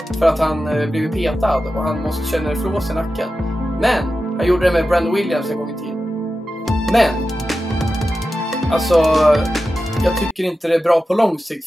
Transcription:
Already playing: synth keys D4 D5 A#5
0.07 808-style bass A1, analog synth pad C3 E3 A3 E4, synth keys A3, closed hi-hat
0.14 closed hi-hat
0.31 synth keys C4
0.51 808-style bass E2, synth keys A4
0.72 808-style bass A2
0.93 synth keys A3
1.03 808-style bass E3
1.13 808-style bass A1
1.33 808-style bass A1
1.54 synth keys C6
1.75 synth keys A3
1.85 808-style bass A2
1.95 808-style bass A1, synth keys C4
2.05 808-style bass C2
2.16 synth keys A4
2.47 808-style bass A1
2.57 synth keys A3
2.67 808-style bass E2
2.77 808-style bass A1
3.19 synth keys C6
3.39 808-style bass A1, synth keys A3
3.60 synth keys C4
3.80 synth keys A4
4.01 808-style bass A1
4.21 synth keys A3
4.42 808-style bass A1
4.62 808-style bass A1
4.83 synth keys C6
4.93 808-style bass C2
5.03 synth keys A3
5.24 synth keys C4
5.45 synth keys A4
5.86 synth keys A3
6.47 synth keys C6
6.68 808-style bass A1, analog synth pad C3 E3 A3 E4, synth keys A3, violin section A5, kick, closed hi-hat
6.88 synth keys C4, cross-stick, closed hi-hat
7.09 synth keys A4
7.29 violin section G5, closed hi-hat
7.40 closed hi-hat
7.50 808-style bass E2, synth keys A3, snare, clap
7.71 808-style bass A1, kick
7.81 808-style bass A2, kick, closed hi-hat
7.88 808-style bass A1, closed hi-hat
7.95 closed hi-hat
8.01 808-style bass A1, kick, closed hi-hat
8.08 synth keys C6, closed hi-hat
8.15 closed hi-hat
8.22 808-style bass E3, closed hi-hat
8.32 synth keys A3, violin section A5, closed hi-hat
8.53 synth keys C4, cross-stick, closed hi-hat
8.63 808-style bass C2, kick
8.73 synth keys A4, violin section G5
8.94 violin section A5, closed hi-hat
9.04 closed hi-hat
9.14 synth keys A3, snare
9.35 808-style bass A1, violin section G5, kick, cross-stick
9.45 closed hi-hat
9.55 snare, clap, closed hi-hat
9.66 808-style bass A1, kick
9.76 violin section F5, synth keys C6, open hi-hat
9.86 808-style bass A2, closed hi-hat
9.93 808-style bass A1, analog synth pad G3, synth keys A3, violin section A5, kick, closed hi-hat
10.00 closed hi-hat
10.17 synth keys C4, cross-stick, closed hi-hat

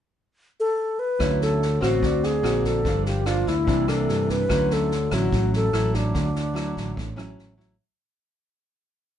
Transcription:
0.60 alto flute A4
0.99 alto flute B4
1.19 fingered electric bass D2, nylon-string guitar D3 F#3 C#4 E4, tine electric piano F#4 C#5, kick, cross-stick, snare
1.24 tine electric piano E5
1.41 alto flute A4, snare
1.62 snare
1.81 fingered electric bass A1, nylon-string guitar A#3 C4 F#4, alto flute F#4, kick, cross-stick, snare
2.00 fingered electric bass D2, nylon-string guitar D3, tine electric piano C4 F#4, kick, snare
2.04 tine electric piano A#4 D5
2.23 alto flute G#4, snare
2.43 fingered electric bass A#1, nylon-string guitar A#3 C4 F#4, cross-stick, snare
2.64 alto flute A4, kick, snare
2.82 fingered electric bass G1, nylon-string guitar G2 F3 A#3 D4, tine electric piano D4 G4 A#4, kick, snare
2.88 tine electric piano F5
3.06 alto flute G4, snare
3.26 nylon-string guitar F3 A#3 D4, alto flute F4, cross-stick, snare
3.47 fingered electric bass D2, alto flute E4, kick, snare
3.65 fingered electric bass C2, nylon-string guitar C3 E3 A#3 D4, tine electric piano A#3 D4 C5, kick, snare
3.70 tine electric piano E5
3.88 nylon-string guitar E3 A#3 D4, alto flute A4, cross-stick, snare
4.09 fingered electric bass G2, snare
4.29 alto flute B4, kick, snare
4.49 fingered electric bass D2, nylon-string guitar D3 F#3 C#4 E4, tine electric piano F#4 C#5, kick, cross-stick, snare
4.53 tine electric piano E5
4.70 alto flute A4, snare
4.91 snare
5.11 fingered electric bass A1, nylon-string guitar F#3 C#4 E4, alto flute F#4, kick, cross-stick, snare
5.32 fingered electric bass A1, nylon-string guitar A2, kick, snare
5.53 alto flute A4, snare
5.73 fingered electric bass A1, nylon-string guitar F#3 E4, cross-stick, snare
5.94 alto flute D4, kick, snare
6.14 fingered electric bass D2, nylon-string guitar D3, kick, snare
6.35 snare
6.54 nylon-string guitar F#3 E4, cross-stick, snare
6.77 fingered electric bass A1, kick, snare
6.96 fingered electric bass A1, nylon-string guitar A2, kick, snare
7.16 nylon-string guitar F#3 C#4 E4, tine electric piano F#4 C#5 E5, cross-stick, snare
7.39 snare
7.57 nylon-string guitar F#3 C#4 E4, kick, snare

